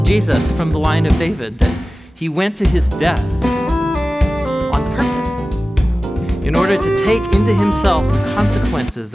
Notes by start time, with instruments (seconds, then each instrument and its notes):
Already playing: upright bass A2, tine electric piano E3 A3 D4 G4 C5
0.07 kick, closed hi-hat, high conga
0.21 low conga
0.31 upright bass F2, tine electric piano E3 A3 D4 G4 C5, snare, closed hi-hat, low conga
0.44 upright bass C2
0.58 closed hi-hat, high conga
0.71 upright bass F2, low conga
0.84 upright bass A2, tine electric piano E3 A3 D4 G4 B4, closed hi-hat
1.10 upright bass F2, tine electric piano C4 E4 F4, kick, snare, high conga
1.61 upright bass F2, tine electric piano C4 E4 F4, kick, snare, high conga
2.65 upright bass C2, kick, closed hi-hat, high conga, low conga
2.91 tine electric piano E3 A3 D4 G4 B4, closed hi-hat, low conga
3.04 upright bass G2, low conga
3.17 kick, closed hi-hat
3.30 upright bass C2
3.42 tenor saxophone B3, snare, closed hi-hat, high conga, low conga
3.55 tine electric piano E3 A3 D4 G4 B4, muted upright bass stroke
3.68 upright bass B1, tenor saxophone E4, closed hi-hat, low conga
3.81 muted upright bass stroke, low conga
3.94 upright bass C2, tenor saxophone D4, closed hi-hat
4.21 upright bass C2, tine electric piano E3 A3 D4 G4 A4, kick, closed hi-hat, high conga, low conga
4.45 tenor saxophone C4, closed hi-hat, low conga
4.60 upright bass E2, low conga
4.72 tine electric piano E3 A3 D4 G4 D5, tenor saxophone A3, kick, closed hi-hat
4.86 upright bass C2
4.98 tenor saxophone B3, snare, closed hi-hat, high conga, low conga
5.12 muted upright bass stroke
5.25 upright bass C2, closed hi-hat
5.38 tine electric piano E3 A3 D4 G4 B4, low conga
5.51 upright bass A1, closed hi-hat, low conga
5.77 upright bass A#1, kick, closed hi-hat, high conga, low conga
6.02 tine electric piano D3 G3 C4 F4 A#4, closed hi-hat, low conga
6.16 upright bass F2, low conga
6.29 kick, closed hi-hat
6.42 upright bass A#1
6.55 tenor saxophone D4, snare, closed hi-hat, high conga, low conga
6.67 tine electric piano D3 G3 C4 F4 C5, muted upright bass stroke
6.81 upright bass A1, tenor saxophone G4, closed hi-hat, low conga
6.94 muted upright bass stroke, low conga
7.06 upright bass A#1, tenor saxophone F4, closed hi-hat, low conga
7.33 upright bass G#1, tine electric piano D3 G3 C4 F4 A#4, kick, closed hi-hat, high conga, low conga
7.46 low conga
7.58 tenor saxophone D#4, closed hi-hat
7.71 upright bass C2, low conga
7.84 tine electric piano D3 G3 C4 F4 G4, tenor saxophone C4, kick, closed hi-hat
7.97 upright bass G#1
8.09 tenor saxophone D4, snare, high conga, low conga
8.23 muted upright bass stroke, snare, low conga
8.36 upright bass G#1, snare, low conga
8.49 tine electric piano D3 G3 C4 F4 A#4, snare, low conga
8.62 upright bass B1, snare
8.77 snare
8.88 upright bass C2, kick, closed hi-hat, high conga, low conga